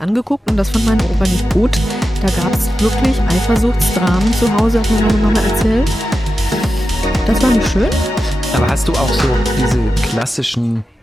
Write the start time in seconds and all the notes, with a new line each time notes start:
0.48 G#3 B3 F#4 A#4, kick, closed hi-hat, ride
0.62 F#5, snare
0.72 G#1 G#4, open hi-hat, ride
0.76 A#5
0.88 closed hi-hat
0.99 kick, snare, closed hi-hat, ride
1.13 G#1, snare, high conga
1.25 G#1, open hi-hat, ride
1.39 closed hi-hat
1.51 kick, closed hi-hat, ride
1.76 open hi-hat, ride, high conga, low conga
1.90 snare, closed hi-hat
2.02 kick, snare, closed hi-hat, ride
2.15 closed hi-hat, ride, low conga
2.28 G#1, open hi-hat, ride
2.42 snare, closed hi-hat, high conga, low conga
2.53 kick, closed hi-hat, ride
2.67 snare
2.79 G#1, open hi-hat, ride
2.93 snare, closed hi-hat
3.05 kick, snare, closed hi-hat, ride
3.19 G#1, high conga
3.30 G#1, snare, open hi-hat, ride
3.44 closed hi-hat
3.56 kick, closed hi-hat, ride
3.80 open hi-hat, ride, high conga, low conga
3.96 closed hi-hat
4.07 kick, snare, closed hi-hat, ride
4.14 snare, ride
4.21 snare, closed hi-hat, ride, low conga
4.27 snare, ride
4.33 G#1, open hi-hat, ride
4.46 closed hi-hat, high conga, low conga
4.58 E4, kick, closed hi-hat, ride
4.72 snare
4.84 F#1, open hi-hat, ride
4.98 F#3 A#3 E4 G#4, closed hi-hat
5.10 kick, snare, closed hi-hat, ride
5.24 F#1, snare, high conga
5.35 F#1 F#3 A#3 E4 G#4, open hi-hat, ride
5.50 closed hi-hat
5.61 kick, closed hi-hat, ride
5.86 open hi-hat, ride, high conga, low conga
6.01 snare, closed hi-hat
6.12 kick, snare, closed hi-hat, ride
6.26 closed hi-hat, ride, low conga
6.38 F#1, open hi-hat, ride
6.51 F#3 A#3 E4 G#4, snare, closed hi-hat, high conga, low conga
6.63 A#3 C#4 D#4 C#5, kick, closed hi-hat, ride
6.78 snare
6.89 D#1 F#4, open hi-hat, ride
6.96 D#5
7.03 F#3 C#4 D#4 A#4, snare, closed hi-hat
7.15 kick, snare, closed hi-hat, ride
7.29 D#1, high conga
7.40 D#1 F#3 C#4 D#4 A#4, snare, open hi-hat, ride
7.55 closed hi-hat
7.66 kick, snare, closed hi-hat, ride
7.80 snare
7.92 D#2, open hi-hat, ride, high conga, low conga
8.06 closed hi-hat
8.17 kick, snare, closed hi-hat, ride
8.31 closed hi-hat, low conga
8.43 open hi-hat, ride
8.57 D#2 F#3 C#4 D#4 A#4, closed hi-hat, high conga, low conga
8.69 G#3 B3 A#4, kick, closed hi-hat, ride, shekere
8.83 snare
8.94 G#1, open hi-hat, ride, shekere
9.01 G#4
9.07 G#3 B3 F#4 A#4, closed hi-hat, shekere
9.20 kick, snare, clap, closed hi-hat, ride, shekere
9.31 G#1 F#5, snare, high conga
9.45 G#1 G#3 B3 F#4 A#4, open hi-hat, ride, shekere
9.60 closed hi-hat, shekere
9.71 kick, closed hi-hat, ride, shekere
9.96 open hi-hat, ride, high conga, low conga, shekere
10.11 snare, closed hi-hat, shekere